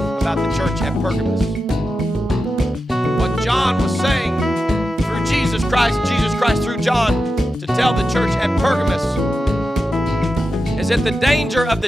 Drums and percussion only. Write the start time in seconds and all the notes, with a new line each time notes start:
0.05 shekere
0.19 kick, snare, closed hi-hat, high conga, claves, shekere
0.35 snare, closed hi-hat, shekere
0.50 snare, closed hi-hat, shekere
0.65 snare, low conga, claves, shekere
0.80 kick, snare, open hi-hat, high conga, low conga, shekere
0.96 shekere
1.09 closed hi-hat, claves, shekere
1.26 shekere
1.39 kick, snare, closed hi-hat, high conga, shekere
1.55 closed hi-hat, high conga, claves, shekere
1.69 kick, closed hi-hat, high conga, shekere
1.86 shekere
1.99 open hi-hat, high conga, low conga, claves, shekere
2.15 closed hi-hat, shekere
2.30 kick, closed hi-hat, shekere
2.44 high conga, shekere
2.58 kick, snare, closed hi-hat, high conga, claves, shekere
2.75 snare, closed hi-hat, shekere
2.89 snare, closed hi-hat, shekere
3.04 low conga, claves, shekere
3.18 kick, snare, open hi-hat, high conga, low conga, shekere
3.34 closed hi-hat, shekere
3.49 closed hi-hat, claves, shekere
3.65 shekere
3.78 kick, snare, closed hi-hat, high conga, shekere
3.94 snare, closed hi-hat, claves, shekere
4.08 kick, closed hi-hat, high conga, shekere
4.24 shekere
4.38 closed hi-hat, high conga, low conga, claves, shekere
4.55 snare, closed hi-hat, shekere
4.68 kick, closed hi-hat, shekere
4.85 shekere
4.98 kick, snare, closed hi-hat, high conga, claves, shekere
5.15 snare, closed hi-hat, shekere
5.28 closed hi-hat, shekere
5.43 snare, high conga, claves, shekere
5.58 kick, open hi-hat, high conga, low conga, shekere
5.74 shekere
5.87 closed hi-hat, claves, shekere
6.03 shekere
6.17 kick, snare, closed hi-hat, high conga, shekere
6.33 snare, closed hi-hat, high conga, claves, shekere
6.47 kick, closed hi-hat, high conga, shekere
6.64 shekere
6.78 open hi-hat, low conga, claves, shekere
6.94 closed hi-hat, shekere
7.07 kick, closed hi-hat, shekere
7.23 snare, shekere
7.37 kick, snare, closed hi-hat, high conga, claves, shekere
7.53 closed hi-hat, shekere
7.67 closed hi-hat, shekere
7.83 high conga, low conga, claves, shekere
7.96 kick, open hi-hat, high conga, low conga, shekere
8.12 snare, closed hi-hat, shekere
8.27 snare, closed hi-hat, claves, shekere
8.42 shekere
8.57 kick, snare, closed hi-hat, high conga, shekere
8.72 snare, closed hi-hat, claves, shekere
8.87 kick, closed hi-hat, high conga, shekere
9.03 shekere
9.16 closed hi-hat, high conga, low conga, claves, shekere
9.33 closed hi-hat, shekere
9.47 kick, closed hi-hat, shekere
9.62 shekere
9.76 kick, snare, closed hi-hat, high conga, claves, shekere
9.92 snare, closed hi-hat, shekere
10.06 closed hi-hat, shekere
10.22 snare, claves, shekere
10.36 kick, open hi-hat, high conga, low conga, shekere
10.52 snare
10.65 snare, closed hi-hat, claves, shekere
10.82 shekere
10.96 kick, snare, closed hi-hat, high conga, shekere
11.11 snare, closed hi-hat, high conga, claves, shekere
11.26 kick, closed hi-hat, high conga, shekere
11.43 shekere
11.56 open hi-hat, low conga, claves, shekere
11.73 closed hi-hat, shekere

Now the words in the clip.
about the church at Pergamus. What John was saying through Jesus Christ, Jesus Christ through John, to tell the church at Pergamus is that the danger of the